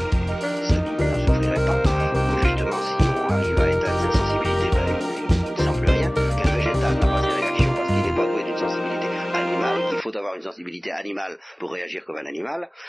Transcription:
Already playing: string section D#3 F3 G4 A#4, grand piano F3 D#4 G4 A#4, tenor saxophone A#4
0.01 muted clean electric guitar stroke
0.12 fingered electric bass F1, muted clean electric guitar stroke, kick, closed hi-hat
0.27 clean electric guitar G4 A#4 D#5, closed hi-hat
0.41 tenor saxophone D4, muted clean electric guitar stroke, open hi-hat
0.57 muted clean electric guitar stroke, closed hi-hat
0.69 fingered electric bass F2, tenor saxophone D#4, kick, snare, closed hi-hat
0.86 clean electric guitar G4 A#4 D#5, closed hi-hat
0.98 fingered electric bass D2, grand piano F3 D#4 G4 A#4, tenor saxophone D4, clean electric guitar G4 A#4 D#5, open hi-hat
1.14 fingered electric bass B1, muted clean electric guitar stroke, closed hi-hat
1.26 fingered electric bass C2, grand piano C3 C4 D#4 A#4, string section C3 G3 A#3, horn section G3 C4 D#4 C5, tenor saxophone D#4, clean electric guitar G4 A#4 D#5, kick, closed hi-hat
1.43 closed hi-hat
1.56 fingered electric bass C2, clean electric guitar G4 A#4 D#5, tenor saxophone A#4, open hi-hat
1.71 clean electric guitar G4 A#4 F5, closed hi-hat
1.84 fingered electric bass D2, tenor saxophone G4, kick, snare, closed hi-hat
2.00 clean electric guitar G4 A#4 D#5, closed hi-hat
2.12 fingered electric bass C2, grand piano C3 C4 D#4 A#4, tenor saxophone G4, muted clean electric guitar stroke, open hi-hat
2.28 grand piano C3 C4 D#4 A#4, muted clean electric guitar stroke, snare, closed hi-hat
2.42 fingered electric bass C2, tenor saxophone F4, kick, closed hi-hat
2.58 clean electric guitar G4 A#4 D#5, closed hi-hat
2.66 tenor saxophone A#4
2.71 tenor saxophone G4, muted clean electric guitar stroke, open hi-hat
2.87 muted clean electric guitar stroke, closed hi-hat
3.00 fingered electric bass C3, muted clean electric guitar stroke, kick, snare, closed hi-hat
3.15 clean electric guitar G4 A#4 D#5, closed hi-hat
3.28 fingered electric bass G2, clean electric guitar G4 A#4 D#5, tenor saxophone A#4, open hi-hat
3.44 fingered electric bass E1, muted clean electric guitar stroke, closed hi-hat
3.56 fingered electric bass F1, grand piano F3 D#4 G4 A#4, string section F3 G4 A#4, horn section G3 A#3 D#4 A#4, clean electric guitar G4 A#4 D#5, tenor saxophone A#4, kick, closed hi-hat
3.72 closed hi-hat
3.85 fingered electric bass F1, clean electric guitar G4 A#4 D#5, tenor saxophone G4, open hi-hat
4.00 grand piano F3 D#4 G4 A4, clean electric guitar G4 A#4 F5, closed hi-hat
4.08 grand piano A#4
4.14 fingered electric bass G1, kick, snare, closed hi-hat
4.29 clean electric guitar G4 A#4 D#5, closed hi-hat
4.42 fingered electric bass F1, tenor saxophone G4, muted clean electric guitar stroke, open hi-hat
4.58 muted clean electric guitar stroke, snare, closed hi-hat
4.71 fingered electric bass F1, tenor saxophone C4, muted clean electric guitar stroke, kick, closed hi-hat
4.86 clean electric guitar G4 A#4 D#5, closed hi-hat
5.01 muted clean electric guitar stroke, open hi-hat
5.16 muted clean electric guitar stroke, closed hi-hat
5.29 fingered electric bass F2, muted clean electric guitar stroke, kick, snare, closed hi-hat
5.43 clean electric guitar G4 A#4 D#5, closed hi-hat
5.57 fingered electric bass D2, grand piano F3 D#4 G4 C5, clean electric guitar G4 A#4 D#5, open hi-hat
5.72 fingered electric bass B1, muted clean electric guitar stroke, closed hi-hat
5.86 fingered electric bass C2, string section C3 G3 A#3 D#4, grand piano C3 C4 D#4 A4, horn section A#3 D4 G4 D5, clean electric guitar G4 A#4 D#5, tenor saxophone C5, kick, closed hi-hat
5.95 grand piano A#4
6.03 closed hi-hat
6.15 fingered electric bass C2, clean electric guitar G4 A#4 D#5, tenor saxophone A#4, open hi-hat
6.29 clean electric guitar G4 A#4 F5, closed hi-hat
6.44 fingered electric bass D2, tenor saxophone G4, muted clean electric guitar stroke, kick, snare, closed hi-hat
6.58 clean electric guitar G4 A#4 D#5, closed hi-hat
6.65 tenor saxophone F4
6.72 fingered electric bass C2, grand piano C3 C4 D#4 G4, muted clean electric guitar stroke, open hi-hat
6.84 grand piano C3, tenor saxophone D#4, closed hi-hat
6.89 grand piano C4 D#4 A#4, snare
7.02 fingered electric bass C2, tenor saxophone G4, kick, closed hi-hat
7.16 clean electric guitar G4 A#4 D#5, closed hi-hat
7.23 tenor saxophone G4
7.30 muted clean electric guitar stroke, open hi-hat
7.42 tenor saxophone F4, muted clean electric guitar stroke, closed hi-hat
7.58 fingered electric bass C3, muted clean electric guitar stroke, kick, snare, closed hi-hat
7.74 clean electric guitar G4 A#4 D#5, closed hi-hat
7.87 fingered electric bass G2, clean electric guitar G4 A#4 D#5, open hi-hat
8.03 fingered electric bass E1, muted clean electric guitar stroke, closed hi-hat
8.16 grand piano F3 D#4 G4 A#4, string section F3 D#4 G4 A#4, horn section G3 C4 D#4 C5, clean electric guitar G4 A#4 D#5
8.45 clean electric guitar G4 A#4 D#5
8.60 grand piano F3 D#4 G4 A#4, clean electric guitar G4 A#4 F5
8.74 muted clean electric guitar stroke
8.90 clean electric guitar G4 A#4 D#5
9.03 muted clean electric guitar stroke
9.18 muted clean electric guitar stroke
9.31 tenor saxophone F4, muted clean electric guitar stroke
9.46 muted clean electric guitar stroke
9.59 clean electric guitar G4 A#4 D#5
9.63 tenor saxophone G4
9.74 tenor saxophone C5, muted clean electric guitar stroke
9.87 muted clean electric guitar stroke
9.92 tenor saxophone A#4

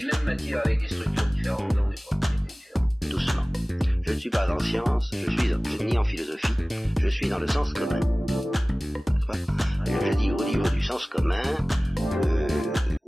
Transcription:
0.01 closed hi-hat
0.12 kick, clap, closed hi-hat
0.27 slap bass C2, closed hi-hat
0.38 slap bass D2, open hi-hat
0.53 cross-stick
0.65 slap bass G1, kick, closed hi-hat
0.80 closed hi-hat
0.91 slap bass F2, open hi-hat
1.06 slap bass G1
1.17 kick, clap, closed hi-hat
1.32 closed hi-hat
1.44 slap bass B1, open hi-hat
1.59 slap bass G2, closed hi-hat
1.70 kick, closed hi-hat
1.97 open hi-hat
2.11 slap bass G1, closed hi-hat
2.23 kick, clap, closed hi-hat
2.38 closed hi-hat
2.49 open hi-hat
2.76 slap bass F1, kick, closed hi-hat
2.90 closed hi-hat
3.02 slap bass D2, open hi-hat
3.16 slap bass F1
3.28 kick, clap, closed hi-hat
3.43 closed hi-hat
3.55 slap bass A1, cross-stick, open hi-hat
3.69 slap bass F2, closed hi-hat
3.81 kick, closed hi-hat
4.07 slap bass D2, open hi-hat
4.22 closed hi-hat
4.33 kick, clap, closed hi-hat
4.48 slap bass D2, closed hi-hat
4.60 slap bass A1, open hi-hat
4.74 cross-stick
4.86 slap bass A1, kick, closed hi-hat
5.01 closed hi-hat
5.12 slap bass G2, open hi-hat
5.27 slap bass A1, closed hi-hat
5.38 kick, clap, closed hi-hat
5.53 closed hi-hat
5.65 slap bass D2, open hi-hat
5.79 slap bass A2, closed hi-hat
5.91 kick, closed hi-hat
6.17 open hi-hat
6.32 closed hi-hat
6.44 kick, clap, closed hi-hat
6.58 slap bass E2, closed hi-hat
6.70 slap bass A2, open hi-hat
6.85 slap bass A1
6.96 slap bass D2, kick, closed hi-hat
7.11 closed hi-hat
7.23 slap bass C2, open hi-hat
7.38 slap bass D2
7.49 kick, clap, closed hi-hat
7.64 closed hi-hat
7.75 slap bass G2, analog polysynth C4 E4 F4 A4 D5, cross-stick, open hi-hat
7.90 slap bass A1, closed hi-hat
8.02 kick, closed hi-hat
8.27 slap bass C2, analog polysynth C4 E4 F4 A4 D5, open hi-hat
8.42 analog polysynth C4 E4 F4 A4 D5, closed hi-hat
8.54 kick, clap, closed hi-hat
8.69 slap bass C2, closed hi-hat
8.81 slap bass D2, open hi-hat
8.95 cross-stick
9.07 slap bass G1, kick, closed hi-hat
9.22 closed hi-hat
9.33 slap bass F2, open hi-hat
9.48 slap bass G1
9.60 kick, clap, closed hi-hat
9.74 closed hi-hat
9.86 slap bass B1, analog polysynth B3 D4 F4 G4 D5, open hi-hat
10.01 slap bass G2, closed hi-hat
10.12 kick, closed hi-hat
10.38 analog polysynth B3 D4 F4 G4 D5, open hi-hat
10.53 slap bass G1, analog polysynth B3 D4 F4 G4 D5, closed hi-hat
10.65 kick, clap, closed hi-hat
10.80 closed hi-hat
10.91 open hi-hat
11.18 slap bass F1, kick, closed hi-hat
11.32 closed hi-hat
11.44 slap bass D2, open hi-hat
11.59 slap bass F1
11.70 kick, clap, closed hi-hat
11.85 closed hi-hat
11.96 slap bass A1, analog polysynth A3 D4 F4 G4 C5, cross-stick, open hi-hat
12.11 slap bass F2, closed hi-hat
12.23 kick, closed hi-hat
12.48 slap bass D2, analog polysynth A3 D4 F4 G4 C5, open hi-hat
12.63 analog polysynth A3 D4 F4 G4 C5, closed hi-hat
12.75 kick, clap, closed hi-hat
12.90 slap bass D2, closed hi-hat

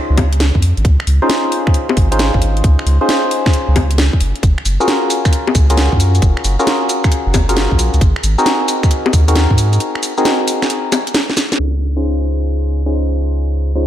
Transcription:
Already playing: synth stab C#4 D#4 F4 G#4 C5
0.10 sub bass C#2
0.18 kick, open hi-hat, high bongo
0.33 closed hi-hat
0.40 snare, closed hi-hat
0.55 sub bass F2, kick
0.62 open hi-hat
0.77 sub bass G#1, closed hi-hat
0.85 sub bass C#2, kick, closed hi-hat
1.00 finger snap
1.07 sub bass C#2, open hi-hat
1.22 synth stab C#4 D#4 F4 G#4 C5
1.30 snare, closed hi-hat
1.52 open hi-hat
1.67 finger snap, kick
1.74 closed hi-hat
1.89 high bongo
1.97 sub bass G#1, kick, open hi-hat
2.12 synth stab C#4 D#4 F4 G#4 C5, closed hi-hat
2.19 snare, closed hi-hat
2.34 sub bass G#1, kick
2.42 open hi-hat
2.57 closed hi-hat
2.64 sub bass C#2, kick, closed hi-hat
2.79 finger snap
2.86 sub bass C#2, open hi-hat
3.01 synth stab C#4 D#4 F4 G#4 C5
3.09 snare, closed hi-hat
3.31 open hi-hat
3.46 finger snap, kick, snare
3.54 closed hi-hat
3.68 sub bass C#2
3.76 kick, open hi-hat, high bongo
3.91 closed hi-hat
3.98 snare, closed hi-hat
4.13 kick
4.20 sub bass F#1, open hi-hat
4.36 closed hi-hat
4.43 sub bass F#1, kick, closed hi-hat, shaker
4.58 finger snap
4.65 sub bass F#1, open hi-hat, shaker
4.80 synth stab C#4 F4 F#4 G#4 A#4, shaker
4.88 snare, closed hi-hat, shaker
5.10 open hi-hat, shaker
5.25 finger snap, kick, shaker
5.33 closed hi-hat, shaker
5.47 high bongo
5.55 sub bass C#2, kick, open hi-hat, shaker
5.70 synth stab C#4 F4 F#4 G#4 A#4, closed hi-hat, shaker
5.77 snare, closed hi-hat, shaker
5.92 sub bass F#2, kick
6.00 open hi-hat, shaker
6.15 closed hi-hat, shaker
6.22 sub bass F#1, kick, closed hi-hat, shaker
6.37 finger snap
6.44 sub bass F#1, open hi-hat, shaker
6.59 synth stab C#4 F4 F#4 G#4 A#4, shaker
6.67 snare, closed hi-hat, shaker
6.89 open hi-hat, shaker
7.04 finger snap, kick, shaker
7.12 closed hi-hat, shaker
7.26 sub bass F#1
7.34 kick, open hi-hat, high bongo, shaker
7.49 synth stab C#4 F4 F#4 G#4 A#4, closed hi-hat, shaker
7.57 snare, closed hi-hat, shaker
7.71 sub bass A#1, kick
7.79 open hi-hat, shaker
7.94 sub bass C#2, closed hi-hat, shaker
8.01 sub bass G#1, kick, closed hi-hat, shaker
8.16 finger snap
8.23 sub bass G#1, open hi-hat, shaker
8.38 synth stab C4 D#4 F#4 G#4 A#4, shaker
8.46 snare, closed hi-hat, shaker
8.68 open hi-hat, shaker
8.83 finger snap, kick, shaker
8.91 closed hi-hat, shaker
9.06 high bongo
9.13 sub bass D#2, kick, open hi-hat, shaker
9.28 synth stab C4 D#4 F#4 G#4 A#4, closed hi-hat, shaker
9.36 snare, closed hi-hat, shaker
9.50 sub bass G#2, kick
9.58 open hi-hat, shaker
9.73 closed hi-hat, shaker
9.80 closed hi-hat, shaker
9.95 finger snap
10.03 open hi-hat, shaker
10.18 synth stab C4 D#4 F#4 G#4 A#4, shaker
10.25 snare, closed hi-hat, shaker
10.48 open hi-hat, shaker
10.62 finger snap, snare, shaker
10.70 closed hi-hat, shaker
10.92 open hi-hat, high bongo, shaker
11.07 closed hi-hat, shaker
11.14 snare, closed hi-hat, shaker
11.30 snare
11.37 snare, open hi-hat, shaker
11.52 snare, closed hi-hat, shaker
11.59 sub bass C#2
11.82 open hi-hat, shaker
11.97 synth stab C#4 D#4 F4 G#4 C5, shaker
12.04 shaker
12.26 open hi-hat, shaker
12.41 shaker
12.49 shaker
12.71 open hi-hat, shaker
12.86 synth stab C#4 D#4 F4 G#4 C5, shaker
12.93 shaker
13.16 open hi-hat, shaker
13.31 shaker
13.38 shaker
13.61 open hi-hat, shaker
13.75 synth stab C#4 D#4 F4 G#4 C5, shaker
13.83 shaker

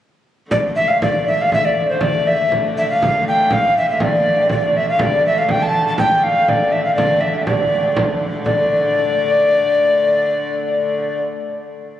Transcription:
0.50 hurdy-gurdy D3 A3, recorder D5, frame drum
0.76 recorder E5
0.88 recorder F5
1.02 recorder D5, frame drum
1.26 recorder E5, frame drum
1.41 recorder F5
1.52 recorder E5, frame drum
1.65 recorder D5
1.89 recorder C5
2.01 recorder D5, frame drum
2.27 recorder E5, frame drum
2.52 frame drum
2.78 recorder E5
2.90 recorder F5
3.02 frame drum
3.26 recorder G5, frame drum
3.50 recorder F5, frame drum
3.75 recorder E5, frame drum
3.90 recorder E5
4.00 recorder D5, frame drum
4.49 hurdy-gurdy D3 A3, recorder D5, frame drum
4.76 recorder E5
4.89 recorder F5
4.99 recorder D5, frame drum
5.25 recorder E5, frame drum
5.38 recorder F5
5.49 recorder G5, frame drum
5.63 recorder A5
5.87 recorder A5
5.98 recorder G5, frame drum
6.18 recorder G5
6.23 recorder F5
6.48 recorder D5, frame drum
6.72 recorder E5
6.85 recorder F5
6.95 recorder D5, frame drum
7.21 recorder E5, frame drum
7.46 recorder D5, frame drum
7.96 frame drum
8.21 frame drum
8.45 hurdy-gurdy D3 A3, recorder D5, frame drum

